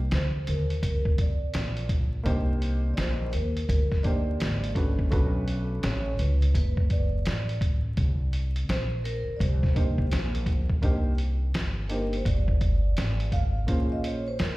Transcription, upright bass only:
0.12 0.46 D2 loud
0.48 0.83 D#2 medium
0.83 1.51 C2 medium
1.55 2.22 A#1 medium
2.26 2.94 C2 loud
2.98 3.32 A#1 medium
3.34 3.67 D#2 medium
3.69 4.37 D2 medium
4.41 5.08 G#1 medium
5.12 5.80 B1 loud
5.84 6.17 A1 loud
6.19 6.53 C#2 loud
6.55 7.22 F#1 medium
7.26 7.94 A1 medium
7.97 8.65 C2 medium
8.69 9.25 A#1 medium
9.27 muted upright bass stroke soft
9.40 10.08 C2 loud
10.12 10.79 A#1 medium
10.83 11.51 C2 medium
11.54 12.22 G1 medium
12.26 12.94 G1 medium
12.98 13.65 G#1 medium
13.69 14.36 A#1 medium
14.40 14.57 F2 medium

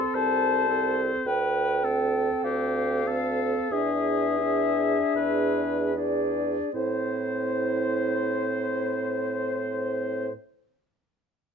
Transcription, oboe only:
0.00 0.16 A4 soft
0.15 1.28 C5 soft
1.27 1.86 B4 medium
1.85 2.43 A4 soft
2.44 3.09 G4 soft
3.07 3.73 A4 soft
3.72 5.15 G#4 soft
5.16 5.94 B4 soft
6.74 10.31 C5 soft

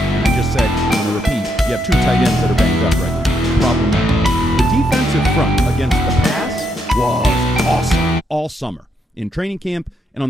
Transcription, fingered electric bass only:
0.00 0.24 G1 medium
0.26 0.57 E1 medium
0.59 0.90 E1 loud
1.93 2.24 B1 medium
2.27 2.57 E1 medium
2.59 2.90 E2 medium
2.92 3.23 E1 medium
3.26 3.88 E1 medium
3.93 4.24 A1 medium
4.26 4.57 E1 medium
4.59 4.90 E1 medium
4.92 5.23 D2 medium
5.25 5.56 G1 medium
5.58 5.90 E1 medium
5.92 6.23 E1 loud
7.25 7.56 B1 medium
7.59 7.90 E1 medium
7.92 8.22 E2 medium

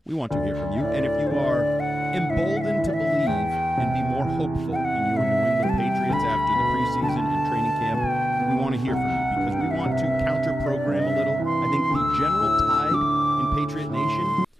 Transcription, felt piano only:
0.31 3.24 D2 soft
0.82 2.28 A2 soft
1.31 3.24 D3 soft
2.29 3.25 A2 soft
2.78 3.26 E3 soft
3.28 6.05 E2 soft
3.77 5.17 C3 soft
4.25 6.05 E3 soft
5.18 6.07 C3 soft
5.65 6.09 G3 soft
6.09 8.84 D2 soft
6.56 7.92 B2 soft
7.02 8.85 D3 soft
7.94 8.86 B2 soft
8.40 8.87 B3 soft
8.87 11.85 C2 soft
9.36 10.86 G2 soft
9.86 11.85 C3 soft
10.87 11.87 G2 soft
11.39 11.88 E3 soft
11.90 14.45 D2 soft
12.41 13.88 A2 soft
12.91 14.45 D3 soft
13.89 14.45 A2 soft
14.38 14.45 F#3 soft

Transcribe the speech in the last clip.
We want to hear from you. And if you are emboldened to believe and be more hopeful in your New England Patriots after the preseason and training camp we want to hear from you because we want to counter program a little. I think the general tide in Patriot Nation